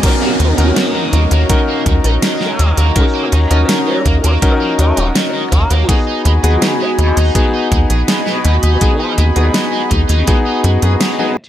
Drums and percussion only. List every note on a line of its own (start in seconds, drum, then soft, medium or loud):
0.03 kick loud
0.03 closed hi-hat loud
0.03 crash loud
0.40 closed hi-hat medium
0.58 closed hi-hat medium
0.76 snare loud
0.76 closed hi-hat loud
1.13 closed hi-hat medium
1.31 closed hi-hat medium
1.49 kick loud
1.49 closed hi-hat loud
1.86 kick loud
1.86 closed hi-hat medium
2.04 closed hi-hat medium
2.22 snare loud
2.22 closed hi-hat medium
2.41 snare soft
2.59 closed hi-hat medium
2.77 closed hi-hat medium
2.96 kick loud
2.96 closed hi-hat loud
3.32 closed hi-hat medium
3.51 closed hi-hat medium
3.69 snare loud
3.69 closed hi-hat loud
4.06 kick medium
4.06 closed hi-hat medium
4.24 closed hi-hat medium
4.42 kick loud
4.42 closed hi-hat loud
4.79 closed hi-hat medium
4.97 closed hi-hat medium
5.15 snare loud
5.15 closed hi-hat loud
5.52 kick medium
5.52 closed hi-hat medium
5.70 closed hi-hat medium
5.89 kick loud
5.89 closed hi-hat loud
6.25 closed hi-hat medium
6.44 closed hi-hat medium
6.62 snare loud
6.62 closed hi-hat loud
6.99 closed hi-hat medium
7.17 closed hi-hat medium
7.35 kick loud
7.35 closed hi-hat loud
7.72 kick loud
7.72 closed hi-hat medium
7.90 closed hi-hat medium
8.08 snare loud
8.08 closed hi-hat loud
8.26 snare soft
8.45 closed hi-hat medium
8.63 closed hi-hat medium
8.81 kick loud
8.81 closed hi-hat medium
9.18 closed hi-hat medium
9.36 closed hi-hat medium
9.54 snare loud
9.54 closed hi-hat loud
9.91 kick medium
9.91 closed hi-hat medium
10.09 closed hi-hat medium
10.27 kick loud
10.27 closed hi-hat loud
10.64 closed hi-hat medium
10.82 closed hi-hat medium
11.01 snare loud
11.01 closed hi-hat medium